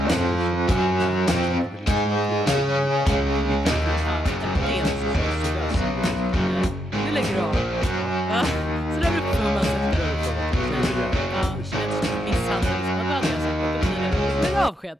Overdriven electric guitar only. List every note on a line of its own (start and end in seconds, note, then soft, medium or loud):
0.00 0.10 C#4 loud
0.09 0.68 F3 medium
0.09 0.68 C4 loud
0.09 0.68 F4 loud
0.68 1.27 F#3 medium
0.68 1.27 C#4 loud
0.68 1.27 F#4 medium
1.27 1.56 F3 medium
1.27 1.57 C4 loud
1.27 1.57 F4 loud
1.87 2.46 G#3 loud
1.87 2.46 D#4 medium
1.87 2.46 G#4 loud
2.46 3.05 C#4 medium
2.46 3.06 G#4 loud
2.46 3.06 C#5 loud
3.06 3.65 C#3 medium
3.06 3.65 G#3 medium
3.06 3.65 C#4 medium
3.65 4.24 D#3 medium
3.65 4.25 A#3 loud
3.65 4.25 D#4 medium
4.25 4.54 F#2 medium
4.25 4.53 C#3 medium
4.25 4.55 F#3 medium
4.55 5.14 C#3 medium
4.55 5.14 G#3 medium
4.55 5.14 C#4 medium
5.14 5.74 D#3 medium
5.14 5.74 A#3 medium
5.14 5.75 D#4 medium
5.74 6.33 B2 medium
5.74 6.33 F#3 medium
5.74 6.33 B3 medium
6.33 6.62 F#2 medium
6.33 6.62 C#3 medium
6.33 6.63 F#3 medium
6.63 6.87 F#2 medium
6.63 6.88 C#3 medium
6.93 7.52 G#2 medium
6.93 7.52 D#3 medium
6.93 7.53 G#3 medium
7.53 7.82 A#2 medium
7.53 7.83 F3 medium
7.53 7.83 A#3 medium
7.82 8.42 F#3 medium
7.82 8.43 C#4 medium
7.82 8.44 F#4 medium
8.42 9.02 D#3 medium
8.42 9.02 A#3 medium
8.42 9.02 D#4 medium
9.03 9.32 F#2 medium
9.03 9.32 C#3 medium
9.03 9.33 F#3 loud
9.33 9.92 C#3 medium
9.33 9.92 G#3 medium
9.33 9.92 C#4 medium
9.92 10.52 D#3 medium
9.92 10.52 A#3 medium
9.92 10.52 D#4 medium
10.52 11.11 B2 medium
10.52 11.12 F#3 medium
10.52 11.12 B3 medium
11.12 11.41 F#2 medium
11.12 11.42 C#3 medium
11.12 11.42 F#3 medium
11.43 11.67 F#2 medium
11.43 11.67 C#3 medium
11.73 12.32 G#2 medium
11.73 12.32 D#3 medium
11.73 12.32 G#3 medium
12.32 12.61 A#2 medium
12.32 12.62 F3 medium
12.32 12.62 A#3 medium
12.62 13.21 F#3 medium
12.62 13.21 C#4 medium
12.62 13.22 F#4 medium
13.21 13.81 D#3 medium
13.21 13.81 A#3 medium
13.21 13.82 D#4 medium
13.82 14.11 F#2 medium
13.82 14.10 C#3 medium
13.82 14.12 F#3 medium
14.12 14.69 C#3 medium
14.12 14.69 G#3 medium
14.12 14.69 C#4 medium